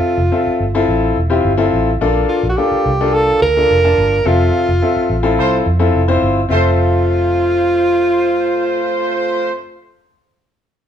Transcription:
Already playing: C4 F4 A4 E5
0.17 F1
0.32 C4 F4 A4 E5
0.47 muted fingered electric bass stroke
0.60 G1
0.75 C4 E4 F4 A4
0.88 A1
1.17 E1
1.30 C4 E4 F4 G4
1.45 G1
1.57 C4 E4 F4 A4
1.73 A1
2.01 A#1 A#3 D4 F4 A4
2.29 F4
2.43 A#1
2.49 F#4
2.57 A#3 D4 F4 G4 A4
2.71 muted fingered electric bass stroke
2.86 C2
3.01 A#3 D4 F4 A4
3.14 A4
3.42 D2 A#4
3.57 A#3 D4 F4 A4
3.70 F1
3.84 A#3 D4 F4 A5
3.98 G1
4.25 F1 C4 F4 A4 E5
4.68 F1
4.82 C4 F4 A4 E5
4.96 muted fingered electric bass stroke
5.10 A1
5.23 C4 E4 F4 A4
5.38 C2 F4 A4 C5
5.66 F2
5.79 C4 E4 F4 A4
5.94 F1
6.08 C4 E4 F4 C5
6.22 G1
6.49 F1 A3 C4 F4 A4 C5 E5

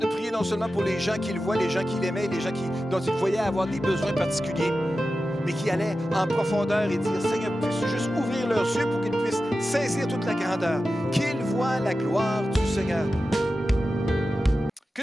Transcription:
Already playing: A#2 A3 A#3 D4
0.03 A4
0.40 F2 C3 A3 F4
0.79 C3 C5
1.17 A3
1.54 C4 A4
1.92 A3
2.31 G4
2.68 C4
3.07 A4
3.44 C2 D3 C4 E4
3.82 G2 C5
4.02 D5
4.09 C5
4.17 C3 D5
4.58 E3 A#4
4.96 C3 C5
5.73 E3
6.11 C5
6.30 A#4
6.48 G2 A#2 G3 F4
6.86 D3
7.05 A4
7.24 A#3 A4
7.62 D4 D5
7.82 C5
8.00 A#3
8.57 A#4
8.75 D4 A#4
9.13 A#4
9.32 A4
9.51 A#2 A3 D4 G4
9.89 F3
10.28 D4 F4
10.65 F3
10.85 E4
11.03 C3 A#3 E4
11.42 G3
11.80 C3
12.18 G3 G4
12.55 G1 A#2 G3 A#3 G4 A4, kick, floor tom, crash
13.13 floor tom
13.31 G4 A#4, snare
13.69 G1, kick, floor tom
14.07 G4 A4 A#4, floor tom
14.45 D2, kick

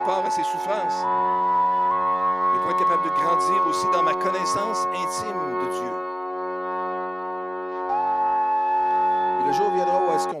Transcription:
Already playing: F#2 F#3 C#5
0.02 A5
1.04 B5
1.91 C#6
7.89 A5
9.49 G#5

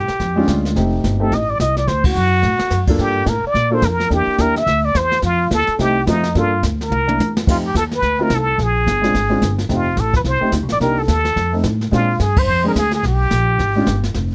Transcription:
Already playing: G4
0.08 muted upright bass stroke, snare
0.20 F2, brush sweep, kick, snare
0.36 G#3 C#4 D4 F4
0.48 D2, kick, snare, hi-hat pedal
0.65 snare
0.76 F1 A3 C4 D#4 G4, brush sweep, kick, snare
1.04 G1, kick, snare, hi-hat pedal
1.20 A3 C4 D#4 G4 A4
1.32 A1 D#5, brush sweep, kick, snare
1.50 D5
1.60 C2 D#5, kick, snare, hi-hat pedal
1.77 D5, snare
1.87 D2 C5, brush sweep, kick, snare
2.04 F#4, kick, ride
2.15 F#2, hi-hat pedal
2.43 A2, snare
2.59 muted upright bass stroke, snare
2.70 F#2, snare, hi-hat pedal
2.87 A#3 D4 F4 A4, kick, crash
2.98 G2 G4, brush sweep, kick, snare
3.26 A2 A#4, kick, snare, hi-hat pedal
3.43 D5, muted upright bass stroke
3.54 A#2, brush sweep, kick, snare
3.70 A#3 D4 F4 A4
3.74 C5
3.82 F2 A#4, kick, snare, hi-hat pedal
4.00 snare
4.10 E2 A#3 D4 E4 G4, brush sweep, kick, snare
4.14 G4
4.27 muted upright bass stroke
4.38 D#2 A#3 D4 E4 G4 A#4, kick, snare, hi-hat pedal
4.56 E5, snare
4.66 D2, brush sweep, kick, snare
4.85 D5
4.95 E2 C5, kick, snare, hi-hat pedal
5.12 snare
5.22 F2 F4, brush sweep, kick, snare
5.51 D#2 A4, kick, snare, hi-hat pedal
5.67 muted upright bass stroke, snare
5.79 C2 A3 C4 D#4 G4, brush sweep, kick, snare
6.06 F2 A3 C4 D#4 F4, kick, snare, hi-hat pedal
6.24 snare
6.35 G2 A#3 D4 F4 A4, brush sweep, kick, snare
6.63 D2, kick, snare, hi-hat pedal
6.81 A#4, snare
6.90 C2, high tom
7.07 A#3 D4 E4 A#4, high tom
7.18 E2, hi-hat pedal, high tom
7.37 snare
7.46 F2 A3 C4 D#4 F4 G4, brush sweep, kick, snare, crash
7.67 G4
7.74 D#2 A4, kick, snare, hi-hat pedal
7.92 B4, snare
8.02 D2, brush sweep, kick, snare
8.19 A3 C4 D#4 F4 A#4
8.30 C2, kick, snare, hi-hat pedal
8.35 A4
8.58 A#1, brush sweep, kick, snare
8.63 G#4
8.86 G1, kick, snare, hi-hat pedal
9.02 G#3 C4 D4 F4, snare
9.14 G#1, brush sweep, kick, snare
9.29 G#3 C4 D4 F4
9.42 G1, kick, snare, hi-hat pedal
9.59 snare
9.69 F1 A3 C4 D#4 G4, brush sweep, kick, snare
9.74 F4
9.97 A1 A4, kick, snare, hi-hat pedal
10.14 B4, kick, snare
10.24 C2 C5, brush sweep, kick, snare
10.40 A3 C4 D#4 G4, muted upright bass stroke
10.52 D2, kick, snare, hi-hat pedal
10.62 C2
10.69 A1 D5, snare
10.80 C2 A#3 D4 D#4 G4 A#4, brush sweep, kick, snare
10.99 A4
11.08 D#2, kick, snare, hi-hat pedal
11.25 snare
11.36 F2, brush sweep, kick, snare
11.52 A3 C4 D#4 A4
11.64 A2, kick, snare, hi-hat pedal
11.81 snare
11.91 A#2 G#3 C4 D4 F4, brush sweep, kick, snare
12.20 G2 G#4, kick, snare, hi-hat pedal
12.37 C5, kick, ride
12.47 F2, brush sweep
12.63 G#3 C4 D4 G#4
12.68 A#4
12.75 D2 G#4, kick, snare, hi-hat pedal
12.91 G#4, snare
13.03 B1, brush sweep, kick, snare
13.07 G4
13.31 A#1, kick, snare, hi-hat pedal
13.59 G#1, brush sweep, kick, snare
13.76 G#3 C#4 D4 F4
13.87 G1, kick, snare, hi-hat pedal
14.03 snare
14.14 F1, brush sweep, kick, snare

